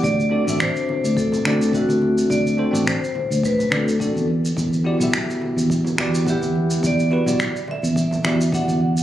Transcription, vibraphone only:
X:1
M:4/4
L:1/8
Q:"Swing 16ths" 1/4=106
K:Dmix
V:1 name="Vibraphone"
d2 c2 A A F2 | d2 c2 B A2 z | z6 G2 | d3 e3 f2 |]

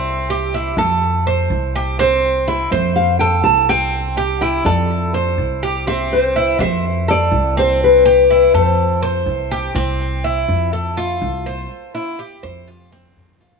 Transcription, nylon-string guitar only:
X:1
M:4/4
L:1/8
Q:1/4=124
K:C
V:1 name="Nylon-string guitar"
e2 z6 | c2 e2 f g a g- | g2 g d4 z | e c2 e2 d2 c |
B3 c3 z2 | z8 | z8 |]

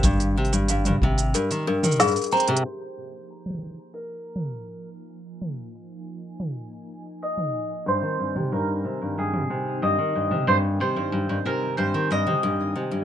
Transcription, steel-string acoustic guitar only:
X:1
M:4/4
L:1/16
Q:1/4=92
K:Ablyd
V:1 name="Steel-string acoustic guitar" clef=bass
G,,2 C, G,, G,, G,, C,2 G,, E, G,, E, G,, z C C, | z16 | z16 | G,, E, G,, C, G,,2 C, G,, G,, G,, C,2 G,, E, G,, C, |
G,,2 C, G,, G,, G,, C,2 G,, E, G,, C, G,,2 C, G,, |]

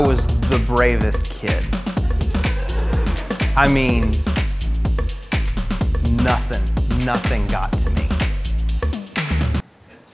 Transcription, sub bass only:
X:1
M:4/4
L:1/16
Q:"Swing 16ths" 1/4=125
K:Cdor
V:1 name="Sub bass" clef=bass
D,,3 D,, z2 A,,,3 D,, z3 A,,, z2 | D,,3 D,, z2 A,,,3 D,, z3 D,,,3 | D,,3 D,, z2 A,,,3 D,, z3 D,,,3 | D,,3 D,, z2 A,,,3 D,, z3 D,,,3 |
D,,3 D,, z2 A,,,3 D,, z3 D,,3 |]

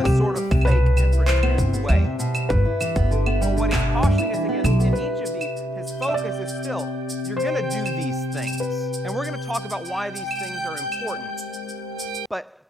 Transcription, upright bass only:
X:1
M:4/4
L:1/16
Q:1/4=98
K:C
V:1 name="Upright bass" clef=bass
C,, z2 C,,6- C,, G,,,2 E,, z3 | G,,, z2 G,,,6- G,,, G,, z3 B,,,2 | z16 | z16 |
z16 |]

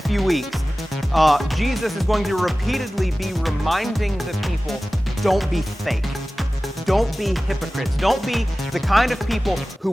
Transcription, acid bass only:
X:1
M:4/4
L:1/16
Q:"Swing 16ths" 1/4=123
K:C#dor
V:1 name="Acid bass" clef=bass
C, C, z C C, F, E, C, z2 C, C B,, C C, E, | z G, G,, G,, B,, G,, G,, z G, G,, G,, B,, G,, G,, z G, | G,, G,, B,, G,, z2 G, G,, G,, B,, G,, z2 G, G,, G,, | E, C, C, z C C, C, E, C, C, z C C, C, E, C, |
z2 C C, C, E, C, C, z C D, G, G, B,, C, z |]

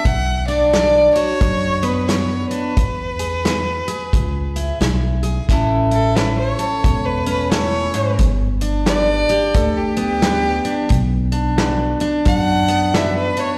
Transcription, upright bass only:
X:1
M:4/4
L:1/8
Q:"Swing" 1/4=88
K:A
V:1 name="Upright bass" clef=bass
B,,,4 F,,4 | E,,4 C,,2 B,,,2 | A,,,4 E,,,4 | =G,,,4 D,,4 |
B,,,4 F,,4 |]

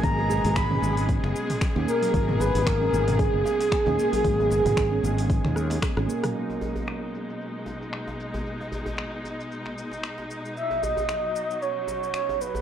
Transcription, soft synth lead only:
X:1
M:4/4
L:1/8
Q:"Swing 16ths" 1/4=114
K:G#m
V:1 name="Soft synth lead"
a2 b2 z3 A- | A B A2 G4- | G6 z2 | z8 |
z8 | e d3 c2 c B |]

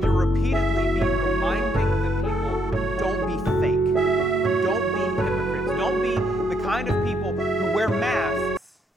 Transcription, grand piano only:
X:1
M:7/8
L:1/8
Q:1/4=122
K:F#m
V:1 name="Grand piano"
A2 G F2 F G | A2 G F2 F G | A2 G F2 F G | A2 G F2 F G |
G2 F E2 E F |]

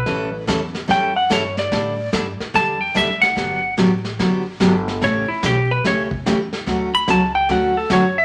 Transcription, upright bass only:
X:1
M:4/4
L:1/8
Q:"Swing" 1/4=145
K:Amix
V:1 name="Upright bass" clef=bass
A,,,2 E,,2 F,,2 G,,2 | A,,2 G,, z E,,2 D,,2 | G,,,2 A,,,2 F,,,2 G,,,2 | A,,, z B,,,2 C,,2 E,,2 |
D,,2 C,,2 D,,2 F,,2 |]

